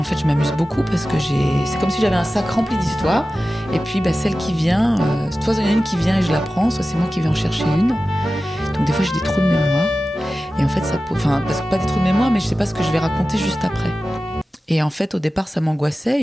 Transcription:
0.04 0.44 D2 medium
0.04 0.20 A4 medium
0.21 0.37 A4 medium
0.36 0.54 F#3 medium
0.36 0.54 A3 medium
0.36 0.54 D4 medium
0.36 0.53 A#4 medium
0.52 0.72 A4 medium
0.70 1.10 A1 loud
0.70 1.07 G4 medium
1.03 1.20 F#3 medium
1.03 1.20 A3 medium
1.03 1.20 C4 medium
1.03 2.34 F#4 loud
1.35 1.75 D2 medium
1.70 1.86 F#3 medium
1.70 1.86 A3 medium
1.70 1.87 C4 medium
2.02 2.42 A1 loud
2.35 2.52 F#3 medium
2.35 2.52 A3 medium
2.35 2.52 C4 medium
2.35 2.70 F#4 medium
2.68 3.07 D2 medium
2.68 2.83 A4 medium
2.84 3.05 A4 medium
3.00 3.17 F#3 medium
3.00 3.18 A3 medium
3.00 3.18 D4 medium
3.00 3.20 A#4 medium
3.18 3.37 A4 medium
3.33 3.73 A1 loud
3.33 3.67 G4 medium
3.65 3.82 F#3 medium
3.65 3.83 A3 medium
3.65 3.83 C4 medium
3.65 4.67 F#4 medium
3.99 4.39 D2 loud
4.31 4.48 F#3 medium
4.31 4.48 A3 medium
4.31 4.49 C4 medium
4.63 5.03 A1 medium
4.97 5.14 F#3 medium
4.97 5.14 A3 medium
4.97 5.14 D4 medium
4.97 5.25 F#4 medium
5.26 5.68 D2 medium
5.26 5.34 A#4 medium
5.32 5.48 A4 medium
5.48 5.65 A4 medium
5.61 5.78 F#3 medium
5.61 5.79 A3 medium
5.61 5.79 D4 medium
5.61 5.80 A#4 medium
5.79 5.97 A4 medium
5.94 6.34 A1 loud
5.94 6.29 G4 medium
6.27 6.44 F#3 medium
6.27 6.44 A3 medium
6.27 6.44 D4 medium
6.27 7.57 F#4 medium
6.58 6.98 D2 medium
6.93 7.09 F#3 medium
6.93 7.09 A3 medium
6.93 7.10 C4 medium
7.25 7.64 A1 loud
7.58 7.74 F#3 medium
7.58 7.74 A3 medium
7.58 7.74 D4 medium
7.58 7.92 F#4 medium
7.90 8.29 G1 loud
7.90 8.06 A4 medium
8.06 8.27 A4 medium
8.22 8.38 G3 medium
8.22 8.39 A#3 medium
8.22 8.39 D4 medium
8.22 8.40 A#4 medium
8.42 8.59 F#4 medium
8.54 8.93 D2 loud
8.54 8.72 G4 medium
8.73 8.92 A4 medium
8.88 9.04 G3 medium
8.88 9.04 A#3 medium
8.88 9.04 D4 medium
8.88 9.08 A#4 medium
9.07 9.24 C5 medium
9.19 9.39 D2 loud
9.19 10.18 D5 loud
9.50 9.81 A1 medium
9.50 9.67 F#3 medium
9.50 9.68 A3 medium
9.50 9.68 D4 medium
9.83 10.13 C2 medium
10.15 10.45 D2 medium
10.15 10.32 F#3 medium
10.15 10.32 A3 medium
10.15 10.32 C4 medium
10.19 10.53 F#4 medium
10.47 10.86 D2 loud
10.52 10.66 A4 medium
10.66 10.84 A4 medium
10.80 10.96 F#3 medium
10.80 10.96 A3 medium
10.80 10.97 D4 medium
10.80 10.98 A#4 medium
10.97 11.13 A4 medium
11.11 11.50 A1 loud
11.11 11.21 G4 medium
11.19 11.28 F#4 medium
11.27 11.45 G4 medium
11.43 11.61 F#3 medium
11.43 11.61 A3 medium
11.43 11.61 D4 medium
11.43 12.47 F#4 loud
11.76 12.15 D2 loud
12.11 12.26 F#3 medium
12.11 12.26 A3 medium
12.11 12.26 D4 medium
12.41 12.79 A1 loud
12.64 12.75 G4 medium
12.73 12.90 F#3 medium
12.73 12.90 A3 medium
12.73 12.90 D4 medium
12.73 13.07 F#4 medium
13.04 13.43 D2 loud
13.04 13.21 A4 loud
13.22 13.38 A4 medium
13.37 13.54 F#3 medium
13.37 13.54 A3 medium
13.37 13.54 D4 medium
13.37 13.55 A#4 medium
13.53 13.71 A4 medium
13.68 14.07 A1 loud
13.68 14.03 G4 medium
14.01 14.17 F#3 medium
14.01 14.17 A3 medium
14.01 14.17 C4 medium
14.01 14.41 F#4 medium
14.31 14.41 D2 medium

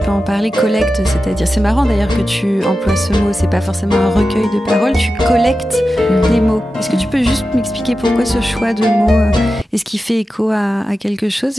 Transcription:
0.00 0.26 F2 medium
0.00 1.03 F3 medium
0.00 0.49 D#4 medium
0.00 0.49 A4 medium
0.00 0.50 D5 medium
0.00 kick medium
0.00 closed hi-hat soft
0.27 closed hi-hat soft
0.53 0.87 D#4 soft
0.53 0.87 A4 medium
0.53 0.80 C5 medium
0.53 0.87 D5 medium
0.53 cross-stick medium
0.53 closed hi-hat soft
0.79 1.03 C2 medium
0.79 1.05 D5 medium
0.79 kick soft
0.79 closed hi-hat soft
1.05 1.17 C2 medium
1.05 2.07 C3 medium
1.05 1.79 D#4 soft
1.05 1.79 A4 medium
1.05 1.80 D5 medium
1.05 kick medium
1.05 cross-stick medium
1.05 closed hi-hat soft
1.32 2.05 C2 loud
1.32 closed hi-hat soft
1.57 closed hi-hat soft
1.83 2.57 D4 medium
1.83 2.57 A4 medium
1.83 2.57 C5 medium
1.83 kick soft
1.83 closed hi-hat soft
2.09 2.33 A#1 medium
2.09 3.11 A#3 medium
2.09 kick medium
2.09 cross-stick medium
2.09 closed hi-hat soft
2.35 closed hi-hat soft
2.61 3.09 D4 soft
2.61 3.09 A4 medium
2.61 3.09 C5 medium
2.61 2.87 C5 medium
2.61 closed hi-hat soft
2.86 3.10 F2 medium
2.86 3.04 D5 medium
2.86 kick soft
2.86 closed hi-hat soft
3.12 3.24 F2 medium
3.12 4.14 F3 medium
3.12 3.86 D4 soft
3.12 3.86 A4 medium
3.12 3.87 C5 medium
3.12 kick medium
3.12 cross-stick medium
3.12 closed hi-hat soft
3.39 4.12 F2 medium
3.39 4.38 D4 soft
3.39 closed hi-hat soft
3.65 closed hi-hat soft
3.90 4.63 C4 medium
3.90 4.17 F4 medium
3.90 4.64 F#4 medium
3.90 4.64 A#4 medium
3.90 kick soft
3.90 cross-stick medium
3.90 closed hi-hat soft
4.16 4.40 G#1 medium
4.16 5.17 G#3 medium
4.16 4.42 F#4 medium
4.16 kick medium
4.16 closed hi-hat soft
4.42 4.68 A#4 medium
4.42 closed hi-hat soft
4.67 5.01 C4 soft
4.67 5.01 F#4 medium
4.67 5.01 A#4 medium
4.67 4.94 D#5 medium
4.67 cross-stick medium
4.67 closed hi-hat soft
4.93 5.17 D#2 medium
4.93 5.19 F#5 loud
4.93 kick soft
4.93 closed hi-hat soft
5.19 5.31 D#2 loud
5.19 6.20 D#3 medium
5.19 5.70 C4 medium
5.19 5.71 F#4 soft
5.19 5.71 A#4 medium
5.19 5.45 F5 medium
5.19 kick medium
5.19 cross-stick medium
5.19 closed hi-hat soft
5.45 6.19 D#2 medium
5.45 5.71 C5 medium
5.45 closed hi-hat soft
5.70 5.97 B4 medium
5.70 closed hi-hat soft
5.96 6.70 F3 medium
5.96 6.70 C4 medium
5.96 6.70 D#4 medium
5.96 6.22 A4 medium
5.96 kick soft
5.96 closed hi-hat soft
6.22 6.47 C#2 medium
6.22 7.23 C#3 medium
6.22 7.48 D#4 soft
6.22 6.40 A#4 medium
6.22 kick medium
6.22 cross-stick medium
6.22 closed hi-hat soft
6.48 closed hi-hat soft
6.74 7.08 F3 medium
6.74 7.08 C4 medium
6.74 7.08 D#4 medium
6.74 closed hi-hat soft
7.00 7.24 G#1 medium
7.00 kick soft
7.00 closed hi-hat soft
7.26 7.38 G#1 medium
7.26 8.27 G#2 medium
7.26 7.99 F3 soft
7.26 7.99 C4 medium
7.26 8.00 D#4 medium
7.26 kick medium
7.26 cross-stick medium
7.26 closed hi-hat soft
7.52 8.25 G#1 medium
7.52 closed hi-hat soft
7.78 8.52 C4 soft
7.78 closed hi-hat soft
8.03 8.77 A#3 medium
8.03 8.77 F4 medium
8.03 8.77 A4 medium
8.03 kick soft
8.03 cross-stick medium
8.03 closed hi-hat soft
8.29 8.53 G1 medium
8.29 9.30 G3 medium
8.29 kick medium
8.29 closed hi-hat soft
8.55 8.81 G5 medium
8.55 closed hi-hat soft
8.81 9.14 A#3 soft
8.81 9.15 F4 medium
8.81 9.15 A4 medium
8.81 9.07 F5 medium
8.81 cross-stick medium
8.81 closed hi-hat soft
9.06 9.31 D2 medium
9.06 9.33 D#5 medium
9.06 kick soft
9.06 closed hi-hat soft
9.33 9.45 C2 loud
9.33 9.62 C3 medium
9.33 9.62 A#3 medium
9.33 9.62 C#4 medium
9.33 9.62 E4 medium
9.33 9.60 E5 loud
9.33 kick medium
9.33 cross-stick medium
9.33 closed hi-hat soft
9.58 9.62 G2 loud

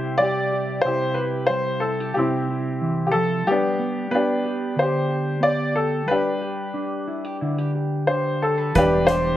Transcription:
0.00 0.80 C3 medium
0.00 0.19 G3 soft
0.00 0.19 E4 soft
0.00 0.82 E4 medium
0.00 0.21 G4 medium
0.00 0.52 G4 soft
0.00 0.20 C5 medium
0.18 1.49 G3 soft
0.18 0.81 E4 soft
0.18 0.86 D5 medium
0.22 0.85 G4 medium
0.52 1.17 G4 soft
0.81 2.15 C3 soft
0.81 1.17 C5 medium
0.86 2.12 E4 medium
0.86 2.12 G4 medium
1.14 1.82 G4 soft
1.14 1.49 B4 medium
1.47 3.47 G3 soft
1.47 1.82 C5 medium
1.80 2.00 E4 soft
1.80 2.15 A4 medium
2.00 3.47 G4 soft
2.14 3.43 C3 medium
2.14 2.49 E4 soft
2.14 3.05 G4 medium
2.18 3.44 C4 soft
2.18 3.44 E4 soft
2.50 3.43 E4 soft
2.81 3.14 E3 soft
3.07 3.14 G4 soft
3.11 3.47 F3 soft
3.11 3.46 A4 medium
3.47 6.06 G3 soft
3.47 4.75 B3 medium
3.47 4.13 D4 medium
3.47 4.14 G4 medium
3.79 4.10 B3 soft
4.11 5.40 B3 soft
4.11 5.40 D4 medium
4.11 4.79 B4 medium
4.15 4.81 G4 soft
4.45 4.77 G4 soft
4.76 6.04 D3 soft
4.76 5.08 G4 medium
4.76 5.46 C5 medium
4.82 6.07 G4 soft
5.08 5.40 G4 soft
5.40 6.06 B3 soft
5.40 5.75 G4 soft
5.40 5.73 D5 medium
5.75 6.41 G4 soft
5.75 6.09 A4 medium
6.06 8.75 G3 soft
6.06 8.03 B4 medium
6.11 8.05 D4 soft
6.11 8.05 G4 soft
6.41 7.07 G4 soft
6.74 8.07 D4 soft
7.08 7.25 E4 soft
7.25 7.41 G4 soft
7.41 8.75 D3 medium
7.41 7.58 E4 soft
7.58 7.74 G4 soft
7.75 8.08 G4 soft
8.07 8.71 D4 soft
8.07 8.71 G4 soft
8.07 8.42 C5 medium
8.42 8.76 A4 medium
8.42 8.58 A4 soft
8.58 8.74 B4 soft
8.75 9.36 E1 medium
8.75 9.36 E3 medium
8.75 9.36 G3 soft
8.75 9.08 D4 soft
8.75 9.36 D4 medium
8.75 9.36 G4 soft
8.75 9.36 G4 medium
8.75 9.09 B4 medium
8.75 kick medium
8.75 closed hi-hat medium
9.07 9.36 D4 medium
9.07 9.36 C5 medium
9.07 closed hi-hat soft

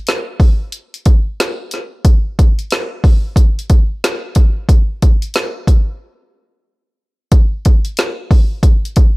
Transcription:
0.07 snare medium
0.07 closed hi-hat medium
0.40 kick medium
0.40 open hi-hat soft
0.72 closed hi-hat medium
0.94 closed hi-hat soft
1.05 kick medium
1.05 closed hi-hat medium
1.40 snare loud
1.40 closed hi-hat medium
1.71 snare soft
1.71 closed hi-hat medium
2.05 kick loud
2.05 closed hi-hat medium
2.39 kick medium
2.39 closed hi-hat medium
2.59 closed hi-hat soft
2.71 snare loud
2.71 closed hi-hat medium
3.04 kick loud
3.04 open hi-hat medium
3.36 kick medium
3.36 closed hi-hat medium
3.59 closed hi-hat medium
3.70 kick medium
3.70 closed hi-hat medium
4.04 snare loud
4.04 closed hi-hat medium
4.35 kick medium
4.35 closed hi-hat medium
4.69 kick loud
4.69 closed hi-hat medium
5.02 kick medium
5.02 closed hi-hat medium
5.22 closed hi-hat medium
5.34 snare loud
5.34 closed hi-hat medium
5.67 kick medium
5.67 closed hi-hat medium
7.32 kick loud
7.32 closed hi-hat medium
7.65 kick medium
7.65 closed hi-hat medium
7.85 closed hi-hat medium
7.97 snare loud
7.97 closed hi-hat medium
8.31 kick medium
8.31 open hi-hat soft
8.63 kick medium
8.63 closed hi-hat medium
8.85 closed hi-hat soft
8.96 kick loud
8.96 closed hi-hat medium

